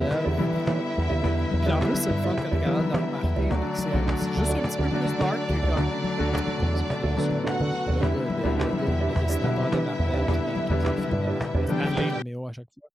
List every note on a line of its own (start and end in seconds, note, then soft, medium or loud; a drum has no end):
0.00 0.37 D3 medium
0.00 0.38 G3 medium
0.00 0.38 B3 medium
0.00 0.39 E4 medium
0.00 3.47 E4 medium
0.00 0.11 D5 medium
0.00 3.47 E5 medium
0.10 cajon bass loud
0.10 muted conga soft
0.25 0.36 E2 medium
0.25 0.37 B3 medium
0.25 0.38 E4 medium
0.25 0.38 G4 medium
0.25 0.38 D5 medium
0.37 1.01 D3 medium
0.37 0.59 E3 medium
0.37 1.01 G3 medium
0.37 0.54 B3 medium
0.37 1.01 B3 medium
0.37 1.02 E4 medium
0.37 0.53 E4 medium
0.37 0.52 G4 medium
0.37 0.52 D5 medium
0.37 muted conga soft
0.37 high conga medium
0.53 muted clean electric guitar stroke soft
0.53 high conga medium
0.66 0.77 E3 medium
0.66 0.88 B3 medium
0.66 0.82 E4 medium
0.66 0.81 G4 medium
0.66 0.81 D5 medium
0.66 cajon bass loud
0.66 cajon slap loud
0.66 muted conga soft
0.82 muted clean electric guitar stroke soft
0.95 1.07 E2 medium
0.95 muted clean electric guitar stroke soft
0.95 muted conga soft
1.09 1.20 D#2 medium
1.09 1.22 B3 soft
1.09 1.22 E4 medium
1.09 1.23 G4 medium
1.09 1.24 D5 medium
1.09 low conga medium
1.23 1.44 E2 medium
1.23 1.55 D3 medium
1.23 1.55 G3 medium
1.23 1.44 B3 medium
1.23 1.55 B3 medium
1.23 1.38 E4 medium
1.23 1.55 E4 medium
1.23 1.38 G4 medium
1.23 1.37 D5 medium
1.23 cajon bass loud
1.23 muted conga soft
1.38 muted clean electric guitar stroke soft
1.51 1.82 E2 medium
1.51 muted clean electric guitar stroke soft
1.51 muted conga soft
1.51 high conga medium
1.66 2.39 D3 loud
1.66 2.40 G3 medium
1.66 2.40 B3 medium
1.66 1.80 B3 soft
1.66 1.80 E4 medium
1.66 2.40 E4 medium
1.66 1.80 G4 medium
1.66 1.81 D5 medium
1.79 2.01 B3 medium
1.79 1.96 E4 loud
1.79 1.96 G4 medium
1.79 1.95 D5 medium
1.79 cajon bass loud
1.79 cajon slap loud
1.79 muted conga soft
1.94 muted clean electric guitar stroke soft
1.94 high conga medium
2.08 2.29 G2 loud
2.08 muted clean electric guitar stroke soft
2.08 low conga medium
2.24 2.36 B3 medium
2.24 2.36 E4 medium
2.24 2.37 G4 medium
2.24 2.37 D5 medium
2.37 muted clean electric guitar stroke soft
2.37 cajon bass loud
2.51 2.62 E2 loud
2.51 2.64 B3 medium
2.51 2.64 E4 medium
2.51 2.65 G4 medium
2.51 2.65 D5 medium
2.65 3.28 D3 medium
2.65 2.85 E3 medium
2.65 2.72 F#3 medium
2.65 2.81 B3 medium
2.65 3.28 B3 medium
2.65 2.79 E4 medium
2.65 3.29 E4 medium
2.65 2.79 G4 medium
2.65 2.78 D5 medium
2.65 muted conga soft
2.65 high conga medium
2.72 3.32 G3 medium
2.79 muted clean electric guitar stroke medium
2.79 high conga medium
2.93 3.04 E3 loud
2.93 3.14 B3 medium
2.93 3.08 E4 medium
2.93 3.08 G4 medium
2.93 3.07 D5 medium
2.93 cajon bass loud
2.93 cajon slap loud
3.08 muted clean electric guitar stroke soft
3.22 3.33 E2 medium
3.22 muted clean electric guitar stroke soft
3.22 muted conga soft
3.36 3.47 C#2 medium
3.36 3.49 B3 medium
3.36 3.50 E4 medium
3.36 3.50 G4 medium
3.36 3.50 D5 medium
3.36 low conga medium
3.50 3.60 D2 medium
3.50 3.82 D3 medium
3.50 3.82 F#3 medium
3.50 3.82 A3 medium
3.50 3.70 D4 medium
3.50 7.42 D4 medium
3.50 3.64 F#4 medium
3.50 3.83 F#4 medium
3.50 3.64 A4 medium
3.50 7.42 D5 medium
3.50 3.64 D5 medium
3.50 cajon bass loud
3.50 muted conga soft
3.65 muted clean electric guitar stroke soft
3.78 muted clean electric guitar stroke soft
3.78 muted conga soft
3.78 high conga medium
3.92 4.13 B1 loud
3.92 4.66 D3 medium
3.92 4.66 F#3 medium
3.92 4.67 A3 medium
3.92 4.05 D4 medium
3.92 4.06 F#4 medium
3.92 4.67 F#4 loud
3.92 4.07 A4 medium
3.92 4.06 D5 medium
4.06 4.27 D4 medium
4.06 4.21 F#4 medium
4.06 4.20 A4 loud
4.06 4.20 D5 loud
4.06 cajon bass loud
4.06 cajon slap loud
4.06 muted conga soft
4.21 muted clean electric guitar stroke medium
4.21 high conga medium
4.36 4.55 D2 loud
4.36 muted clean electric guitar stroke soft
4.36 low conga medium
4.49 4.63 D4 medium
4.49 4.63 F#4 medium
4.49 4.63 A4 medium
4.49 4.64 D5 medium
4.63 muted clean electric guitar stroke soft
4.63 cajon bass loud
4.63 muted conga soft
4.79 4.88 D2 medium
4.79 4.90 D4 medium
4.79 4.90 F#4 medium
4.79 4.91 A4 medium
4.79 4.92 D5 medium
4.91 5.55 D3 medium
4.91 5.12 D3 medium
4.91 5.55 F#3 medium
4.91 5.55 A3 medium
4.91 5.07 D4 medium
4.91 5.07 F#4 medium
4.91 5.56 F#4 medium
4.91 5.06 A4 medium
4.91 5.06 D5 medium
4.91 muted conga soft
4.91 high conga medium
5.05 muted clean electric guitar stroke soft
5.05 high conga medium
5.19 5.31 D3 medium
5.19 5.40 D4 medium
5.19 5.34 F#4 medium
5.19 5.33 A4 medium
5.19 5.32 D5 loud
5.19 cajon bass loud
5.19 cajon slap loud
5.19 muted conga soft
5.34 muted clean electric guitar stroke soft
5.48 5.59 D2 medium
5.48 muted clean electric guitar stroke soft
5.48 muted conga soft
5.63 5.73 C#2 medium
5.63 5.74 D4 medium
5.63 5.75 F#4 medium
5.63 5.75 A4 medium
5.63 5.75 D5 medium
5.63 low conga medium
5.75 5.87 D2 medium
5.75 6.08 D3 medium
5.75 6.08 F#3 medium
5.75 6.08 A3 medium
5.75 5.96 D4 medium
5.75 5.90 F#4 medium
5.75 6.09 F#4 medium
5.75 5.90 A4 medium
5.75 5.90 D5 medium
5.75 cajon bass loud
5.91 muted clean electric guitar stroke soft
6.04 muted clean electric guitar stroke soft
6.04 muted conga soft
6.04 high conga medium
6.18 6.39 D2 medium
6.18 6.92 D3 medium
6.18 6.92 F#3 medium
6.18 6.92 A3 medium
6.18 6.31 D4 medium
6.18 6.32 F#4 medium
6.18 6.92 F#4 loud
6.18 6.32 A4 medium
6.18 6.33 D5 medium
6.32 6.53 D4 medium
6.32 6.46 F#4 medium
6.32 6.46 A4 loud
6.32 6.46 D5 loud
6.32 cajon bass loud
6.32 cajon slap loud
6.32 muted conga soft
6.47 muted clean electric guitar stroke soft
6.47 high conga medium
6.60 6.81 E2 loud
6.60 muted clean electric guitar stroke soft
6.60 muted conga soft
6.60 low conga medium
6.74 6.88 D4 medium
6.74 6.89 F#4 medium
6.74 6.89 A4 medium
6.74 6.89 D5 medium
6.88 muted clean electric guitar stroke soft
6.88 cajon bass loud
6.88 muted conga soft
7.03 7.13 D2 medium
7.03 7.16 D4 medium
7.03 7.16 F#4 medium
7.03 7.17 A4 medium
7.03 7.18 D5 medium
7.17 7.80 D3 medium
7.17 7.37 D3 medium
7.17 7.80 F#3 medium
7.17 7.80 A3 medium
7.17 7.80 B3 medium
7.17 7.33 D4 medium
7.17 7.31 F#4 medium
7.17 7.30 A4 medium
7.17 7.30 D5 medium
7.17 muted conga soft
7.17 high conga medium
7.31 muted clean electric guitar stroke soft
7.31 high conga medium
7.44 7.65 D4 medium
7.44 7.58 F#4 medium
7.44 8.02 F#4 medium
7.44 7.58 A4 medium
7.44 7.58 D5 medium
7.44 8.02 F#5 medium
7.44 cajon bass loud
7.44 cajon slap loud
7.59 7.70 D3 medium
7.59 muted clean electric guitar stroke soft
7.59 low conga medium
7.73 muted clean electric guitar stroke soft
7.73 muted conga soft
7.87 7.98 D#2 medium
7.87 7.99 D4 soft
7.87 8.00 F#4 soft
7.87 8.01 A4 medium
7.87 8.00 D5 medium
7.87 low conga medium
8.00 8.12 E2 loud
8.00 8.33 D3 medium
8.00 8.34 G3 medium
8.00 8.34 B3 medium
8.00 8.21 D4 medium
8.00 11.65 E4 medium
8.00 8.34 E4 medium
8.00 8.15 G4 medium
8.00 8.15 B4 medium
8.00 8.14 D5 medium
8.00 11.65 E5 medium
8.00 cajon bass loud
8.00 muted conga soft
8.15 muted clean electric guitar stroke soft
8.30 muted clean electric guitar stroke soft
8.30 muted conga soft
8.30 high conga medium
8.44 8.64 D2 medium
8.44 9.17 D3 medium
8.44 9.17 G3 medium
8.44 9.17 B3 medium
8.44 8.56 D4 soft
8.44 9.18 E4 medium
8.44 8.57 G4 medium
8.44 8.58 B4 medium
8.44 8.58 D5 medium
8.57 8.78 D4 medium
8.57 8.72 G4 loud
8.57 8.72 B4 loud
8.57 8.72 D5 loud
8.57 cajon bass loud
8.57 cajon slap loud
8.57 muted conga soft
8.73 muted clean electric guitar stroke soft
8.73 high conga medium
8.86 9.07 E2 medium
8.86 muted clean electric guitar stroke soft
8.86 low conga medium
9.00 9.14 D4 soft
9.00 9.14 G4 medium
9.00 9.14 B4 medium
9.00 9.15 D5 medium
9.15 9.35 E2 medium
9.15 cajon bass loud
9.15 muted conga soft
9.29 9.42 D4 medium
9.29 9.43 G4 medium
9.29 9.44 B4 medium
9.29 9.44 D5 medium
9.43 9.63 B2 medium
9.43 10.06 D3 medium
9.43 10.06 G3 medium
9.43 10.06 B3 medium
9.43 9.59 D4 medium
9.43 10.06 E4 medium
9.43 9.59 G4 medium
9.43 9.58 B4 medium
9.43 9.58 D5 medium
9.43 high conga medium
9.57 muted clean electric guitar stroke medium
9.57 high conga medium
9.72 9.82 E3 medium
9.72 9.92 D4 medium
9.72 9.86 G4 medium
9.72 9.86 B4 medium
9.72 9.85 D5 loud
9.72 cajon bass loud
9.72 cajon slap loud
9.86 muted clean electric guitar stroke soft
9.99 10.09 E2 medium
9.99 muted clean electric guitar stroke soft
9.99 muted conga soft
10.13 10.23 D#2 medium
10.13 10.27 D4 medium
10.13 10.27 G4 medium
10.13 10.27 B4 medium
10.13 10.28 D5 medium
10.13 low conga medium
10.27 10.38 E2 medium
10.27 10.59 D3 medium
10.27 10.59 G3 medium
10.27 10.60 B3 medium
10.27 10.48 D4 medium
10.27 10.60 E4 medium
10.27 10.42 G4 medium
10.27 10.41 B4 medium
10.27 10.40 D5 medium
10.27 cajon bass loud
10.27 muted conga soft
10.42 muted clean electric guitar stroke soft
10.56 muted clean electric guitar stroke soft
10.56 muted conga soft
10.56 high conga medium
10.70 10.89 E2 medium
10.70 11.43 D3 medium
10.70 11.43 G3 medium
10.70 11.43 B3 medium
10.70 10.82 D4 soft
10.70 11.43 E4 loud
10.70 10.82 G4 medium
10.70 10.83 B4 medium
10.70 10.84 D5 medium
10.83 11.04 D4 medium
10.83 10.98 G4 medium
10.83 10.97 B4 loud
10.83 10.97 D5 loud
10.83 cajon bass loud
10.83 cajon slap loud
10.83 muted conga soft
10.98 muted clean electric guitar stroke medium
10.98 high conga medium
11.11 11.32 G2 medium
11.11 muted clean electric guitar stroke soft
11.11 low conga medium
11.27 11.40 D4 soft
11.27 11.40 G4 medium
11.27 11.40 B4 medium
11.27 11.40 D5 medium
11.40 muted clean electric guitar stroke soft
11.40 cajon bass loud
11.40 muted conga soft
11.54 11.64 E2 loud
11.54 11.68 D4 medium
11.54 11.69 G4 medium
11.54 11.69 B4 medium
11.54 11.70 D5 medium
11.68 12.22 D3 medium
11.68 11.88 E3 medium
11.68 12.22 G3 medium
11.68 12.22 B3 medium
11.68 11.85 D4 medium
11.68 12.22 D4 medium
11.68 12.22 G4 medium
11.68 11.84 G4 medium
11.68 11.84 B4 medium
11.68 11.83 D5 medium
11.68 12.22 G5 medium
11.68 high conga medium
11.83 muted clean electric guitar stroke soft
11.83 high conga medium
11.97 12.07 E3 medium
11.97 12.17 D4 medium
11.97 12.11 G4 medium
11.97 12.11 B4 medium
11.97 12.10 D5 medium
11.97 cajon bass loud
11.97 cajon slap medium
12.11 muted clean electric guitar stroke soft